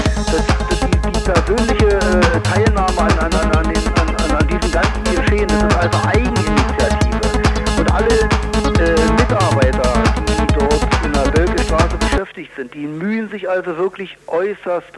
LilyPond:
<<
  \new Staff \with { instrumentName = "Synth arpeggio sound" } { \time 4/4 \tempo 4 = 138 dis''4 bis'16 bis'16 r2 r16 gis'16 | gis'16 gis'16 r2. r8 | dis''4 bis'16 bis'16 r2 bis'8 | r4 r16 gis'16 bis'8 r4. dis''16 dis''16 |
dis''4 b'16 b'16 r2 r16 gis'16 | gis'16 gis'16 r2. r8 | dis''4 b'16 b'16 r2 b'8 | }
  \new Staff \with { instrumentName = "Ambient pad" } { \time 4/4 <gis gis'>1~ | <gis gis'>1~ | <gis gis'>1~ | <gis gis'>1~ |
<gis gis'>1~ | <gis gis'>1~ | <gis gis'>1 | }
  \new Staff \with { instrumentName = "Acid bass" } { \time 4/4 r16 gis16 gis16 a16 r16 gis16 gis16 bis16 gis16 gis16 a16 r16 gis16 r16 a16 bis16 | gis16 r16 gis8 fis16 a16 r16 gis16 gis16 fis16 gis16 gis16 fis16 a16 fis16 gis16 | r16 gis16 gis16 a16 r16 gis16 gis16 bis16 gis16 gis16 a16 r16 gis16 r16 a16 bis16 | gis16 r16 gis8 fis16 a16 r16 gis16 gis16 fis16 fis16 gis16 a16 dis'16 a16 gis16 |
r16 a16 a16 b16 r16 a16 a16 cis'16 a16 a16 b16 r16 a16 r16 a16 cis'16 | a16 r16 a8 gis16 b16 r16 a16 a16 gis16 a16 a16 gis16 b16 gis16 a16 | r16 a16 a16 b16 r16 a16 a16 cis'16 a16 a16 b16 r16 a16 r16 a16 cis'16 | }
  \new Staff \with { instrumentName = "Analog synth bass" } { \clef bass \time 4/4 r16 gis,,16 gis,,16 gis,,16 r16 gis,,16 gis,,16 gis,,16 r16 gis,,16 gis,,16 gis,,16 r16 gis,,16 gis,,16 gis,,16 | r16 gis,,16 gis,,16 gis,,16 r16 gis,16 gis,16 gis,16 r16 gis,,16 gis,,16 gis,,16 r16 a,,16 a,,16 a,,16 | r16 gis,,16 gis,,16 gis,,16 r16 gis,,16 gis,,16 gis,,16 r16 gis,,16 gis,,16 gis,,16 r16 gis,,16 gis,,16 gis,,16 | r16 gis,,16 gis,,16 gis,,16 r16 gis,16 gis,16 gis,16 r16 a,,16 gis,16 fis,,16 r16 cis,16 cis,16 cis,16 |
r16 a,,16 a,,16 a,,16 r16 a,,16 a,,16 a,,16 r16 a,,16 a,,16 a,,16 r16 a,,16 a,,16 a,,16 | r16 a,,16 a,,16 a,,16 r16 a,16 a,16 a,16 r16 a,,16 a,,16 a,,16 r16 b,,16 b,,16 b,,16 | r16 a,,16 a,,16 a,,16 r16 a,,16 a,,16 a,,16 r16 a,,16 a,,16 a,,16 r16 a,,16 a,,16 a,,16 | }
  \new DrumStaff \with { instrumentName = "Drums" } \drummode { \time 4/4 <cymc hh bd>16 hh16 hho16 hh16 <hc hh bd>16 hh16 hho16 hh16 <hh bd>16 hh16 hho16 hh16 <hc hh bd>16 hh16 hho16 hh16 | <hh bd>16 hh16 hho16 hh16 <hc hh bd>16 hh16 hho16 hh16 <hh bd>16 hh16 hho16 hh16 <hc hh bd>16 hh16 hho16 hh16 | <hh bd>16 hh16 hho16 hh16 <hc hh bd>16 hh16 hho16 hh16 <hh bd>16 hh16 hho16 hh16 <hc hh bd>16 hh16 hho16 hh16 | <hh bd>16 hh16 hho16 hh16 <hc hh bd>16 hh16 hho16 hh16 <hh bd>16 hh16 hho16 hh16 <hc hh bd>16 hh16 hho16 hh16 |
<hh bd>16 hh16 hho16 hh16 <hc hh bd>16 hh16 hho16 hh16 <hh bd>16 hh16 hho16 hh16 <hc hh bd>16 hh16 hho16 hh16 | <hh bd>16 hh16 hho16 hh16 <hc hh bd>16 hh16 hho16 hh16 <hh bd>16 hh16 hho16 hh16 <hc hh bd>16 hh16 hho16 hh16 | <hh bd>16 hh16 hho16 hh16 <hc hh bd>16 hh16 hho16 hh16 <hh bd>16 hh16 hho16 hh16 <hc hh bd>16 hh16 hho16 hh16 | }
>>